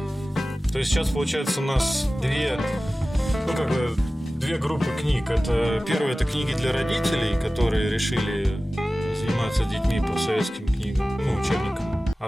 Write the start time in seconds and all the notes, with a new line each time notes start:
Already playing: G1 G3 B3 C4 E4
0.08 closed hi-hat
0.23 closed hi-hat
0.36 A3 C4 G4 B4, snare, closed hi-hat
0.64 A1, kick, closed hi-hat
0.90 C2 G3 B3 C4 D4, kick, closed hi-hat
1.06 E2, kick, closed hi-hat
1.20 closed hi-hat
1.34 closed hi-hat
1.47 A3 C4 G4 B4, snare, closed hi-hat
1.76 C2, kick, open hi-hat
1.80 E4
1.94 D4
2.04 C4, kick, closed hi-hat
2.18 A3, closed hi-hat
2.32 closed hi-hat
2.36 E4
2.49 D4
2.59 A1 A3 C4 G4 B4, snare
2.63 C4
2.73 high tom
2.78 A3
2.87 G1, mid tom
2.92 E4
3.01 D4, floor tom
3.12 F1 G3 A3 C4 D#4, kick, closed hi-hat
3.18 C4
3.29 D#2, kick, closed hi-hat
3.33 A3
3.43 closed hi-hat
3.47 A3
3.57 closed hi-hat
3.69 F3 C4 D#4 A4, snare, closed hi-hat
3.98 D#2, kick, closed hi-hat
4.26 closed hi-hat
4.54 closed hi-hat
4.68 closed hi-hat
4.81 F3 C4 D#4 A4, snare, closed hi-hat
4.86 C5
4.99 A4
5.09 B1, kick, closed hi-hat
5.14 G4
5.26 E4
5.34 E1 G3 G#3 B3 D4, kick, closed hi-hat
5.40 D#4
5.51 B1 D4, kick, closed hi-hat
5.65 G#3, closed hi-hat
5.80 G3, closed hi-hat
5.91 E3 G#3 D4 G4, snare, closed hi-hat
5.97 E3
6.10 D#3
6.21 G#1 D3, kick, closed hi-hat
6.49 E3, closed hi-hat
6.63 closed hi-hat
6.77 closed hi-hat
7.04 E3 G#3 D4 G4, snare, closed hi-hat
7.19 closed hi-hat
7.33 E1, kick, closed hi-hat
7.47 closed hi-hat
7.60 A1 G3 B3 C4 E4, kick, closed hi-hat
7.75 G1, kick, closed hi-hat
7.89 closed hi-hat
8.03 closed hi-hat
8.17 A3 C4 G4 B4, snare, closed hi-hat
8.45 G1, kick, closed hi-hat
8.73 closed hi-hat
8.78 A4
9.01 closed hi-hat
9.15 closed hi-hat
9.28 A3 C4 G4 B4, snare, closed hi-hat
9.32 C5
9.56 A1, kick, closed hi-hat
9.61 G4
9.74 E4
9.83 C2 G3 B3 C4 E4, kick, closed hi-hat
9.98 E2, kick, closed hi-hat
10.02 G4
10.12 G4, closed hi-hat
10.26 closed hi-hat
10.38 A3 C4 G4 B4, snare, closed hi-hat
10.68 C2, kick, open hi-hat
10.95 kick, closed hi-hat
10.99 G4
11.10 closed hi-hat
11.18 A4
11.23 closed hi-hat
11.36 G4
11.50 A3 C4 G4 B4, snare, closed hi-hat
11.65 closed hi-hat
11.73 E4
11.79 A1, snare
11.93 floor tom
12.05 A1 G3 B3 C4 E4, kick, crash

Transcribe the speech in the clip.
То есть сейчас получается у нас две, ну как бы две группы книг. Это первая это книги для родителей, которые решили заниматься детьми по советским книгам, ну учебникам. А